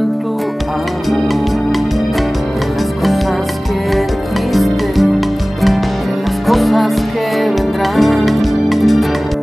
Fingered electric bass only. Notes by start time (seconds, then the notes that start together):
0.60 D#2
1.04 D2
1.47 A#1
1.91 C2
2.18 A#1
2.35 C2
2.78 D2
3.21 E2
3.65 F2
3.93 G1
4.09 F1
4.53 A#1
4.96 A1
5.40 G1
5.67 A1
5.83 A#1
6.27 A#1
6.54 A#1
6.98 A#1
7.58 D#2
8.01 D2
8.44 F2
8.87 D#2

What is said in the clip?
en tu amor, en las cosas que dijiste, en las cosas que vendrán.